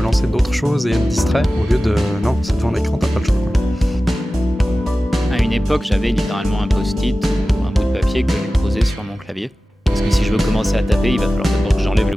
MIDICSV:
0, 0, Header, 1, 4, 480
1, 0, Start_track
1, 0, Key_signature, 1, "minor"
1, 0, Tempo, 526316
1, 1317, Time_signature, 4, 2, 24, 8
1, 11062, End_track
2, 0, Start_track
2, 0, Title_t, "FM electric piano"
2, 0, Program_c, 0, 5
2, 0, Control_c, 0, 64, 127
2, 0, Note_on_c, 0, 55, 76
2, 0, Note_on_c, 0, 60, 65
2, 0, Note_on_c, 0, 64, 71
2, 0, Note_on_c, 0, 69, 89
2, 0, Note_on_c, 0, 72, 82
2, 109, Note_off_c, 0, 55, 0
2, 109, Note_on_c, 0, 55, 75
2, 114, Note_off_c, 0, 60, 0
2, 114, Note_on_c, 0, 60, 70
2, 117, Note_off_c, 0, 64, 0
2, 117, Note_on_c, 0, 64, 68
2, 120, Note_off_c, 0, 69, 0
2, 120, Note_on_c, 0, 69, 86
2, 271, Note_off_c, 0, 55, 0
2, 274, Note_off_c, 0, 60, 0
2, 275, Note_off_c, 0, 64, 0
2, 277, Note_off_c, 0, 69, 0
2, 348, Note_on_c, 0, 54, 78
2, 352, Note_on_c, 0, 59, 69
2, 356, Note_on_c, 0, 62, 67
2, 359, Note_on_c, 0, 71, 82
2, 369, Control_c, 0, 64, 0
2, 375, Note_off_c, 0, 72, 0
2, 511, Note_off_c, 0, 54, 0
2, 513, Note_off_c, 0, 59, 0
2, 515, Note_off_c, 0, 62, 0
2, 517, Note_off_c, 0, 71, 0
2, 519, Control_c, 0, 64, 127
2, 588, Note_on_c, 0, 54, 79
2, 591, Note_on_c, 0, 59, 69
2, 594, Note_on_c, 0, 62, 69
2, 598, Note_on_c, 0, 71, 84
2, 751, Note_off_c, 0, 54, 0
2, 752, Note_off_c, 0, 59, 0
2, 754, Note_off_c, 0, 62, 0
2, 756, Note_off_c, 0, 71, 0
2, 827, Note_on_c, 0, 54, 97
2, 831, Note_on_c, 0, 59, 90
2, 833, Note_on_c, 0, 62, 88
2, 838, Note_on_c, 0, 64, 108
2, 990, Note_off_c, 0, 54, 0
2, 993, Note_off_c, 0, 59, 0
2, 994, Note_off_c, 0, 62, 0
2, 996, Note_off_c, 0, 64, 0
2, 1066, Note_on_c, 0, 54, 100
2, 1070, Note_on_c, 0, 59, 96
2, 1073, Note_on_c, 0, 62, 92
2, 1076, Note_on_c, 0, 71, 111
2, 1230, Note_off_c, 0, 54, 0
2, 1232, Note_off_c, 0, 59, 0
2, 1233, Note_off_c, 0, 62, 0
2, 1235, Note_off_c, 0, 71, 0
2, 1306, Note_on_c, 0, 54, 93
2, 1309, Note_on_c, 0, 57, 93
2, 1314, Note_on_c, 0, 62, 87
2, 1316, Note_on_c, 0, 69, 113
2, 1327, Control_c, 0, 64, 0
2, 1470, Note_off_c, 0, 54, 0
2, 1472, Note_off_c, 0, 57, 0
2, 1474, Note_off_c, 0, 62, 0
2, 1475, Note_off_c, 0, 69, 0
2, 1511, Control_c, 0, 64, 127
2, 1549, Note_on_c, 0, 54, 78
2, 1552, Note_on_c, 0, 57, 72
2, 1556, Note_on_c, 0, 62, 75
2, 1559, Note_on_c, 0, 69, 84
2, 1712, Note_off_c, 0, 54, 0
2, 1713, Note_off_c, 0, 57, 0
2, 1715, Note_off_c, 0, 62, 0
2, 1717, Note_off_c, 0, 69, 0
2, 1786, Note_on_c, 0, 54, 75
2, 1790, Note_on_c, 0, 57, 66
2, 1794, Note_on_c, 0, 62, 66
2, 1796, Note_on_c, 0, 69, 82
2, 1950, Note_off_c, 0, 54, 0
2, 1952, Note_off_c, 0, 57, 0
2, 1954, Note_off_c, 0, 62, 0
2, 1955, Note_off_c, 0, 69, 0
2, 2026, Note_on_c, 0, 54, 76
2, 2030, Note_on_c, 0, 57, 70
2, 2035, Note_on_c, 0, 62, 69
2, 2037, Note_on_c, 0, 69, 81
2, 2190, Note_off_c, 0, 54, 0
2, 2192, Note_off_c, 0, 57, 0
2, 2194, Note_off_c, 0, 62, 0
2, 2195, Note_off_c, 0, 69, 0
2, 2265, Note_on_c, 0, 54, 96
2, 2270, Note_on_c, 0, 57, 94
2, 2274, Note_on_c, 0, 62, 87
2, 2277, Note_on_c, 0, 64, 108
2, 2430, Note_off_c, 0, 54, 0
2, 2432, Note_off_c, 0, 57, 0
2, 2434, Note_off_c, 0, 62, 0
2, 2435, Note_off_c, 0, 64, 0
2, 2508, Note_on_c, 0, 54, 76
2, 2513, Note_on_c, 0, 57, 71
2, 2516, Note_on_c, 0, 62, 73
2, 2519, Note_on_c, 0, 69, 83
2, 2671, Note_off_c, 0, 54, 0
2, 2673, Note_off_c, 0, 57, 0
2, 2675, Note_off_c, 0, 62, 0
2, 2677, Note_off_c, 0, 69, 0
2, 2751, Note_on_c, 0, 54, 73
2, 2755, Note_on_c, 0, 57, 71
2, 2759, Note_on_c, 0, 62, 68
2, 2761, Note_on_c, 0, 69, 81
2, 2913, Note_off_c, 0, 54, 0
2, 2914, Note_off_c, 0, 57, 0
2, 2916, Note_off_c, 0, 62, 0
2, 2918, Note_off_c, 0, 69, 0
2, 2988, Note_on_c, 0, 54, 83
2, 2993, Note_on_c, 0, 57, 75
2, 2996, Note_on_c, 0, 62, 74
2, 3000, Note_on_c, 0, 72, 86
2, 3151, Note_off_c, 0, 54, 0
2, 3153, Note_off_c, 0, 57, 0
2, 3155, Note_off_c, 0, 62, 0
2, 3157, Note_off_c, 0, 72, 0
2, 3228, Note_on_c, 0, 54, 98
2, 3230, Note_on_c, 0, 59, 87
2, 3234, Note_on_c, 0, 62, 92
2, 3239, Note_on_c, 0, 71, 104
2, 3250, Control_c, 0, 64, 0
2, 3391, Note_off_c, 0, 54, 0
2, 3392, Note_off_c, 0, 59, 0
2, 3394, Note_off_c, 0, 62, 0
2, 3397, Note_off_c, 0, 71, 0
2, 3409, Control_c, 0, 64, 127
2, 3470, Note_on_c, 0, 54, 81
2, 3474, Note_on_c, 0, 59, 73
2, 3478, Note_on_c, 0, 62, 73
2, 3483, Note_on_c, 0, 71, 86
2, 3632, Note_off_c, 0, 54, 0
2, 3634, Note_off_c, 0, 59, 0
2, 3636, Note_off_c, 0, 62, 0
2, 3638, Note_off_c, 0, 71, 0
2, 3711, Note_on_c, 0, 54, 73
2, 3716, Note_on_c, 0, 59, 70
2, 3718, Note_on_c, 0, 62, 70
2, 3722, Note_on_c, 0, 69, 87
2, 3872, Note_off_c, 0, 54, 0
2, 3875, Note_off_c, 0, 59, 0
2, 3876, Note_off_c, 0, 62, 0
2, 3878, Note_off_c, 0, 69, 0
2, 3947, Note_on_c, 0, 54, 75
2, 3952, Note_on_c, 0, 59, 67
2, 3954, Note_on_c, 0, 62, 71
2, 3959, Note_on_c, 0, 64, 84
2, 4111, Note_off_c, 0, 54, 0
2, 4113, Note_off_c, 0, 59, 0
2, 4114, Note_off_c, 0, 62, 0
2, 4116, Note_off_c, 0, 64, 0
2, 4188, Note_on_c, 0, 54, 100
2, 4192, Note_on_c, 0, 59, 93
2, 4194, Note_on_c, 0, 62, 93
2, 4197, Note_on_c, 0, 71, 109
2, 4351, Note_off_c, 0, 54, 0
2, 4353, Note_off_c, 0, 59, 0
2, 4354, Note_off_c, 0, 62, 0
2, 4356, Note_off_c, 0, 71, 0
2, 4429, Note_on_c, 0, 54, 80
2, 4433, Note_on_c, 0, 59, 69
2, 4435, Note_on_c, 0, 83, 66
2, 4437, Note_on_c, 0, 62, 72
2, 4441, Note_on_c, 0, 74, 90
2, 4592, Note_off_c, 0, 54, 0
2, 4593, Note_off_c, 0, 59, 0
2, 4595, Note_off_c, 0, 62, 0
2, 4597, Note_off_c, 0, 74, 0
2, 4659, Note_off_c, 0, 83, 0
2, 4670, Note_on_c, 0, 54, 81
2, 4673, Note_on_c, 0, 59, 74
2, 4676, Note_on_c, 0, 74, 72
2, 4677, Note_on_c, 0, 62, 74
2, 4681, Note_on_c, 0, 66, 87
2, 4832, Note_off_c, 0, 54, 0
2, 4834, Note_off_c, 0, 59, 0
2, 4836, Note_off_c, 0, 62, 0
2, 4837, Note_off_c, 0, 66, 0
2, 4909, Note_on_c, 0, 55, 90
2, 4912, Note_on_c, 0, 57, 81
2, 4916, Note_on_c, 0, 62, 80
2, 4919, Note_on_c, 0, 69, 97
2, 4930, Control_c, 0, 64, 0
2, 5100, Control_c, 0, 64, 127
2, 5123, Note_off_c, 0, 74, 0
2, 5297, Note_off_c, 0, 55, 0
2, 5299, Note_off_c, 0, 57, 0
2, 5300, Note_off_c, 0, 62, 0
2, 5302, Note_off_c, 0, 69, 0
2, 5388, Note_on_c, 0, 55, 85
2, 5393, Note_on_c, 0, 57, 73
2, 5396, Note_on_c, 0, 62, 73
2, 5399, Note_on_c, 0, 69, 90
2, 5551, Note_off_c, 0, 55, 0
2, 5554, Note_off_c, 0, 57, 0
2, 5555, Note_off_c, 0, 62, 0
2, 5557, Note_off_c, 0, 69, 0
2, 5630, Note_on_c, 0, 55, 81
2, 5634, Note_on_c, 0, 57, 71
2, 5636, Note_on_c, 0, 62, 71
2, 5641, Note_on_c, 0, 69, 83
2, 5792, Note_off_c, 0, 55, 0
2, 5794, Note_off_c, 0, 57, 0
2, 5795, Note_off_c, 0, 62, 0
2, 5798, Note_off_c, 0, 69, 0
2, 5870, Note_on_c, 0, 55, 82
2, 5873, Note_on_c, 0, 57, 75
2, 5877, Note_on_c, 0, 62, 70
2, 5880, Note_on_c, 0, 69, 88
2, 6032, Note_off_c, 0, 55, 0
2, 6034, Note_off_c, 0, 57, 0
2, 6035, Note_off_c, 0, 62, 0
2, 6037, Note_off_c, 0, 69, 0
2, 6110, Note_on_c, 0, 55, 108
2, 6113, Note_on_c, 0, 57, 97
2, 6118, Note_on_c, 0, 62, 94
2, 6121, Note_on_c, 0, 69, 105
2, 6272, Note_off_c, 0, 55, 0
2, 6274, Note_off_c, 0, 57, 0
2, 6276, Note_off_c, 0, 62, 0
2, 6278, Note_off_c, 0, 69, 0
2, 6350, Note_on_c, 0, 55, 80
2, 6354, Note_on_c, 0, 57, 72
2, 6358, Note_on_c, 0, 62, 74
2, 6361, Note_on_c, 0, 69, 87
2, 6512, Note_off_c, 0, 55, 0
2, 6514, Note_off_c, 0, 57, 0
2, 6516, Note_off_c, 0, 62, 0
2, 6518, Note_off_c, 0, 69, 0
2, 6592, Note_on_c, 0, 55, 79
2, 6595, Note_on_c, 0, 57, 72
2, 6599, Note_on_c, 0, 62, 73
2, 6602, Note_on_c, 0, 69, 92
2, 6753, Note_off_c, 0, 55, 0
2, 6755, Note_off_c, 0, 57, 0
2, 6757, Note_off_c, 0, 62, 0
2, 6758, Note_off_c, 0, 69, 0
2, 6833, Note_on_c, 0, 55, 88
2, 6836, Note_on_c, 0, 57, 75
2, 6839, Note_on_c, 0, 62, 76
2, 6843, Note_on_c, 0, 69, 94
2, 6993, Note_off_c, 0, 55, 0
2, 6995, Note_off_c, 0, 57, 0
2, 6996, Note_off_c, 0, 62, 0
2, 6999, Note_off_c, 0, 69, 0
2, 7071, Note_on_c, 0, 55, 99
2, 7075, Note_on_c, 0, 60, 91
2, 7079, Note_on_c, 0, 64, 92
2, 7082, Note_on_c, 0, 72, 114
2, 7090, Control_c, 0, 64, 0
2, 7233, Note_off_c, 0, 55, 0
2, 7234, Note_off_c, 0, 60, 0
2, 7236, Note_off_c, 0, 64, 0
2, 7238, Note_off_c, 0, 72, 0
2, 7257, Control_c, 0, 64, 127
2, 7310, Note_on_c, 0, 55, 84
2, 7314, Note_on_c, 0, 60, 76
2, 7318, Note_on_c, 0, 64, 75
2, 7322, Note_on_c, 0, 72, 95
2, 7472, Note_off_c, 0, 55, 0
2, 7474, Note_off_c, 0, 60, 0
2, 7476, Note_off_c, 0, 64, 0
2, 7478, Note_off_c, 0, 72, 0
2, 7550, Note_on_c, 0, 55, 77
2, 7555, Note_on_c, 0, 60, 70
2, 7557, Note_on_c, 0, 64, 75
2, 7562, Note_on_c, 0, 71, 91
2, 7712, Note_off_c, 0, 55, 0
2, 7714, Note_off_c, 0, 60, 0
2, 7716, Note_off_c, 0, 64, 0
2, 7718, Note_off_c, 0, 71, 0
2, 7791, Note_on_c, 0, 55, 83
2, 7794, Note_on_c, 0, 60, 77
2, 7797, Note_on_c, 0, 64, 73
2, 7801, Note_on_c, 0, 72, 87
2, 7953, Note_off_c, 0, 55, 0
2, 7954, Note_off_c, 0, 60, 0
2, 7956, Note_off_c, 0, 64, 0
2, 7957, Note_off_c, 0, 72, 0
2, 8051, Control_c, 0, 64, 0
2, 8991, Note_on_c, 0, 55, 107
2, 8994, Note_on_c, 0, 62, 95
2, 8998, Note_on_c, 0, 64, 93
2, 9002, Note_on_c, 0, 71, 114
2, 9142, Control_c, 0, 64, 127
2, 9153, Note_off_c, 0, 55, 0
2, 9154, Note_off_c, 0, 62, 0
2, 9156, Note_off_c, 0, 64, 0
2, 9158, Note_off_c, 0, 71, 0
2, 9230, Note_on_c, 0, 55, 89
2, 9234, Note_on_c, 0, 62, 76
2, 9238, Note_on_c, 0, 64, 75
2, 9241, Note_on_c, 0, 71, 96
2, 9392, Note_off_c, 0, 55, 0
2, 9394, Note_off_c, 0, 62, 0
2, 9396, Note_off_c, 0, 64, 0
2, 9397, Note_off_c, 0, 71, 0
2, 9472, Note_on_c, 0, 55, 77
2, 9475, Note_on_c, 0, 62, 78
2, 9479, Note_on_c, 0, 64, 73
2, 9482, Note_on_c, 0, 71, 84
2, 9633, Note_off_c, 0, 55, 0
2, 9634, Note_off_c, 0, 62, 0
2, 9636, Note_off_c, 0, 64, 0
2, 9638, Note_off_c, 0, 71, 0
2, 9710, Note_on_c, 0, 55, 85
2, 9713, Note_on_c, 0, 62, 73
2, 9716, Note_on_c, 0, 64, 71
2, 9721, Note_on_c, 0, 71, 96
2, 9872, Note_off_c, 0, 55, 0
2, 9873, Note_off_c, 0, 62, 0
2, 9875, Note_off_c, 0, 64, 0
2, 9877, Note_off_c, 0, 71, 0
2, 9949, Note_on_c, 0, 55, 108
2, 9953, Note_on_c, 0, 62, 101
2, 9957, Note_on_c, 0, 64, 91
2, 9960, Note_on_c, 0, 74, 114
2, 10112, Note_off_c, 0, 55, 0
2, 10113, Note_off_c, 0, 62, 0
2, 10115, Note_off_c, 0, 64, 0
2, 10117, Note_off_c, 0, 74, 0
2, 10191, Note_on_c, 0, 55, 88
2, 10194, Note_on_c, 0, 62, 80
2, 10198, Note_on_c, 0, 64, 75
2, 10202, Note_on_c, 0, 71, 92
2, 10353, Note_off_c, 0, 55, 0
2, 10354, Note_off_c, 0, 62, 0
2, 10356, Note_off_c, 0, 64, 0
2, 10358, Note_off_c, 0, 71, 0
2, 10433, Note_on_c, 0, 55, 82
2, 10435, Note_on_c, 0, 62, 78
2, 10440, Note_on_c, 0, 64, 76
2, 10443, Note_on_c, 0, 67, 88
2, 10593, Note_off_c, 0, 55, 0
2, 10595, Note_off_c, 0, 62, 0
2, 10597, Note_off_c, 0, 64, 0
2, 10598, Note_off_c, 0, 67, 0
2, 10673, Note_on_c, 0, 55, 90
2, 10676, Note_on_c, 0, 62, 81
2, 10680, Note_on_c, 0, 64, 85
2, 10684, Note_on_c, 0, 66, 99
2, 10833, Note_off_c, 0, 55, 0
2, 10835, Note_off_c, 0, 62, 0
2, 10837, Note_off_c, 0, 64, 0
2, 10839, Note_off_c, 0, 66, 0
2, 10912, Note_on_c, 0, 55, 107
2, 10916, Note_on_c, 0, 62, 102
2, 10920, Note_on_c, 0, 64, 96
2, 10923, Note_on_c, 0, 71, 119
2, 11062, Note_off_c, 0, 55, 0
2, 11062, Note_off_c, 0, 62, 0
2, 11062, Note_off_c, 0, 64, 0
2, 11062, Note_off_c, 0, 71, 0
2, 11062, End_track
3, 0, Start_track
3, 0, Title_t, "Analog synth bass"
3, 0, Program_c, 1, 38
3, 114, Note_on_c, 1, 33, 102
3, 288, Note_off_c, 1, 33, 0
3, 357, Note_on_c, 1, 35, 102
3, 530, Note_off_c, 1, 35, 0
3, 595, Note_on_c, 1, 47, 88
3, 768, Note_off_c, 1, 47, 0
3, 835, Note_on_c, 1, 35, 83
3, 1008, Note_off_c, 1, 35, 0
3, 1074, Note_on_c, 1, 36, 84
3, 1248, Note_off_c, 1, 36, 0
3, 1316, Note_on_c, 1, 38, 100
3, 1489, Note_off_c, 1, 38, 0
3, 1676, Note_on_c, 1, 38, 95
3, 1849, Note_off_c, 1, 38, 0
3, 2034, Note_on_c, 1, 38, 105
3, 2208, Note_off_c, 1, 38, 0
3, 2276, Note_on_c, 1, 38, 101
3, 2449, Note_off_c, 1, 38, 0
3, 2515, Note_on_c, 1, 38, 91
3, 2688, Note_off_c, 1, 38, 0
3, 2753, Note_on_c, 1, 38, 91
3, 2927, Note_off_c, 1, 38, 0
3, 2995, Note_on_c, 1, 33, 84
3, 3168, Note_off_c, 1, 33, 0
3, 3236, Note_on_c, 1, 35, 94
3, 3409, Note_off_c, 1, 35, 0
3, 3593, Note_on_c, 1, 35, 87
3, 3767, Note_off_c, 1, 35, 0
3, 3956, Note_on_c, 1, 35, 100
3, 4130, Note_off_c, 1, 35, 0
3, 4196, Note_on_c, 1, 35, 106
3, 4369, Note_off_c, 1, 35, 0
3, 4436, Note_on_c, 1, 35, 97
3, 4609, Note_off_c, 1, 35, 0
3, 4677, Note_on_c, 1, 35, 93
3, 4850, Note_off_c, 1, 35, 0
3, 4917, Note_on_c, 1, 31, 94
3, 5263, Note_off_c, 1, 31, 0
3, 5516, Note_on_c, 1, 31, 95
3, 5689, Note_off_c, 1, 31, 0
3, 5876, Note_on_c, 1, 31, 100
3, 6049, Note_off_c, 1, 31, 0
3, 6117, Note_on_c, 1, 31, 112
3, 6290, Note_off_c, 1, 31, 0
3, 6359, Note_on_c, 1, 31, 99
3, 6531, Note_off_c, 1, 31, 0
3, 6598, Note_on_c, 1, 31, 96
3, 6771, Note_off_c, 1, 31, 0
3, 6836, Note_on_c, 1, 35, 88
3, 7009, Note_off_c, 1, 35, 0
3, 7077, Note_on_c, 1, 36, 106
3, 7250, Note_off_c, 1, 36, 0
3, 7437, Note_on_c, 1, 36, 95
3, 7610, Note_off_c, 1, 36, 0
3, 7796, Note_on_c, 1, 36, 104
3, 7969, Note_off_c, 1, 36, 0
3, 8997, Note_on_c, 1, 28, 104
3, 9170, Note_off_c, 1, 28, 0
3, 9239, Note_on_c, 1, 28, 106
3, 9411, Note_off_c, 1, 28, 0
3, 9478, Note_on_c, 1, 28, 115
3, 9650, Note_off_c, 1, 28, 0
3, 9717, Note_on_c, 1, 31, 96
3, 9890, Note_off_c, 1, 31, 0
3, 9957, Note_on_c, 1, 28, 109
3, 10130, Note_off_c, 1, 28, 0
3, 10198, Note_on_c, 1, 28, 98
3, 10370, Note_off_c, 1, 28, 0
3, 10437, Note_on_c, 1, 35, 92
3, 10610, Note_off_c, 1, 35, 0
3, 10676, Note_on_c, 1, 30, 89
3, 10916, Note_on_c, 1, 28, 111
3, 10930, Note_off_c, 1, 30, 0
3, 11062, Note_off_c, 1, 28, 0
3, 11062, End_track
4, 0, Start_track
4, 0, Title_t, "Drums"
4, 115, Note_on_c, 9, 36, 85
4, 118, Note_on_c, 9, 42, 67
4, 206, Note_off_c, 9, 36, 0
4, 209, Note_off_c, 9, 42, 0
4, 357, Note_on_c, 9, 36, 96
4, 358, Note_on_c, 9, 42, 78
4, 448, Note_off_c, 9, 36, 0
4, 450, Note_off_c, 9, 42, 0
4, 594, Note_on_c, 9, 42, 67
4, 685, Note_off_c, 9, 42, 0
4, 837, Note_on_c, 9, 38, 51
4, 928, Note_off_c, 9, 38, 0
4, 1077, Note_on_c, 9, 45, 77
4, 1168, Note_off_c, 9, 45, 0
4, 1197, Note_on_c, 9, 43, 78
4, 1288, Note_off_c, 9, 43, 0
4, 1317, Note_on_c, 9, 36, 98
4, 1318, Note_on_c, 9, 49, 84
4, 1408, Note_off_c, 9, 36, 0
4, 1409, Note_off_c, 9, 49, 0
4, 1556, Note_on_c, 9, 42, 61
4, 1558, Note_on_c, 9, 36, 78
4, 1647, Note_off_c, 9, 42, 0
4, 1650, Note_off_c, 9, 36, 0
4, 1796, Note_on_c, 9, 38, 107
4, 1798, Note_on_c, 9, 42, 67
4, 1887, Note_off_c, 9, 38, 0
4, 1889, Note_off_c, 9, 42, 0
4, 2039, Note_on_c, 9, 42, 66
4, 2130, Note_off_c, 9, 42, 0
4, 2277, Note_on_c, 9, 36, 90
4, 2279, Note_on_c, 9, 42, 78
4, 2368, Note_off_c, 9, 36, 0
4, 2370, Note_off_c, 9, 42, 0
4, 2515, Note_on_c, 9, 42, 73
4, 2606, Note_off_c, 9, 42, 0
4, 2757, Note_on_c, 9, 42, 79
4, 2758, Note_on_c, 9, 38, 96
4, 2848, Note_off_c, 9, 42, 0
4, 2849, Note_off_c, 9, 38, 0
4, 2995, Note_on_c, 9, 36, 88
4, 2995, Note_on_c, 9, 42, 69
4, 3086, Note_off_c, 9, 36, 0
4, 3086, Note_off_c, 9, 42, 0
4, 3237, Note_on_c, 9, 36, 97
4, 3238, Note_on_c, 9, 42, 78
4, 3328, Note_off_c, 9, 36, 0
4, 3329, Note_off_c, 9, 42, 0
4, 3476, Note_on_c, 9, 42, 65
4, 3478, Note_on_c, 9, 36, 80
4, 3567, Note_off_c, 9, 42, 0
4, 3570, Note_off_c, 9, 36, 0
4, 3715, Note_on_c, 9, 38, 112
4, 3717, Note_on_c, 9, 42, 69
4, 3806, Note_off_c, 9, 38, 0
4, 3809, Note_off_c, 9, 42, 0
4, 3957, Note_on_c, 9, 42, 68
4, 4048, Note_off_c, 9, 42, 0
4, 4197, Note_on_c, 9, 36, 99
4, 4198, Note_on_c, 9, 42, 78
4, 4288, Note_off_c, 9, 36, 0
4, 4289, Note_off_c, 9, 42, 0
4, 4435, Note_on_c, 9, 42, 73
4, 4526, Note_off_c, 9, 42, 0
4, 4676, Note_on_c, 9, 42, 80
4, 4677, Note_on_c, 9, 38, 100
4, 4767, Note_off_c, 9, 42, 0
4, 4768, Note_off_c, 9, 38, 0
4, 4914, Note_on_c, 9, 42, 73
4, 4917, Note_on_c, 9, 36, 98
4, 5005, Note_off_c, 9, 42, 0
4, 5008, Note_off_c, 9, 36, 0
4, 5156, Note_on_c, 9, 42, 78
4, 5247, Note_off_c, 9, 42, 0
4, 5395, Note_on_c, 9, 42, 62
4, 5399, Note_on_c, 9, 36, 82
4, 5486, Note_off_c, 9, 42, 0
4, 5490, Note_off_c, 9, 36, 0
4, 5637, Note_on_c, 9, 38, 111
4, 5639, Note_on_c, 9, 42, 73
4, 5728, Note_off_c, 9, 38, 0
4, 5730, Note_off_c, 9, 42, 0
4, 5878, Note_on_c, 9, 42, 67
4, 5969, Note_off_c, 9, 42, 0
4, 6117, Note_on_c, 9, 36, 96
4, 6120, Note_on_c, 9, 42, 80
4, 6209, Note_off_c, 9, 36, 0
4, 6211, Note_off_c, 9, 42, 0
4, 6355, Note_on_c, 9, 42, 72
4, 6446, Note_off_c, 9, 42, 0
4, 6598, Note_on_c, 9, 38, 99
4, 6598, Note_on_c, 9, 42, 84
4, 6689, Note_off_c, 9, 38, 0
4, 6689, Note_off_c, 9, 42, 0
4, 6834, Note_on_c, 9, 42, 73
4, 6835, Note_on_c, 9, 36, 95
4, 6926, Note_off_c, 9, 42, 0
4, 6927, Note_off_c, 9, 36, 0
4, 7077, Note_on_c, 9, 36, 108
4, 7077, Note_on_c, 9, 42, 79
4, 7168, Note_off_c, 9, 36, 0
4, 7168, Note_off_c, 9, 42, 0
4, 7315, Note_on_c, 9, 42, 66
4, 7319, Note_on_c, 9, 36, 79
4, 7407, Note_off_c, 9, 42, 0
4, 7410, Note_off_c, 9, 36, 0
4, 7555, Note_on_c, 9, 38, 106
4, 7558, Note_on_c, 9, 42, 67
4, 7647, Note_off_c, 9, 38, 0
4, 7649, Note_off_c, 9, 42, 0
4, 7796, Note_on_c, 9, 36, 88
4, 7799, Note_on_c, 9, 42, 67
4, 7887, Note_off_c, 9, 36, 0
4, 7890, Note_off_c, 9, 42, 0
4, 8037, Note_on_c, 9, 49, 90
4, 8038, Note_on_c, 9, 36, 102
4, 8128, Note_off_c, 9, 49, 0
4, 8129, Note_off_c, 9, 36, 0
4, 8998, Note_on_c, 9, 36, 112
4, 8998, Note_on_c, 9, 49, 89
4, 9089, Note_off_c, 9, 36, 0
4, 9089, Note_off_c, 9, 49, 0
4, 9236, Note_on_c, 9, 42, 64
4, 9239, Note_on_c, 9, 36, 87
4, 9328, Note_off_c, 9, 42, 0
4, 9331, Note_off_c, 9, 36, 0
4, 9475, Note_on_c, 9, 38, 116
4, 9476, Note_on_c, 9, 54, 70
4, 9478, Note_on_c, 9, 42, 76
4, 9567, Note_off_c, 9, 38, 0
4, 9568, Note_off_c, 9, 54, 0
4, 9569, Note_off_c, 9, 42, 0
4, 9719, Note_on_c, 9, 42, 72
4, 9810, Note_off_c, 9, 42, 0
4, 9958, Note_on_c, 9, 36, 101
4, 9959, Note_on_c, 9, 42, 90
4, 10049, Note_off_c, 9, 36, 0
4, 10051, Note_off_c, 9, 42, 0
4, 10195, Note_on_c, 9, 42, 74
4, 10286, Note_off_c, 9, 42, 0
4, 10437, Note_on_c, 9, 42, 91
4, 10438, Note_on_c, 9, 38, 102
4, 10438, Note_on_c, 9, 54, 64
4, 10528, Note_off_c, 9, 42, 0
4, 10529, Note_off_c, 9, 38, 0
4, 10529, Note_off_c, 9, 54, 0
4, 10674, Note_on_c, 9, 42, 73
4, 10675, Note_on_c, 9, 36, 99
4, 10765, Note_off_c, 9, 42, 0
4, 10767, Note_off_c, 9, 36, 0
4, 10916, Note_on_c, 9, 42, 87
4, 10917, Note_on_c, 9, 36, 112
4, 11007, Note_off_c, 9, 42, 0
4, 11008, Note_off_c, 9, 36, 0
4, 11062, End_track
0, 0, End_of_file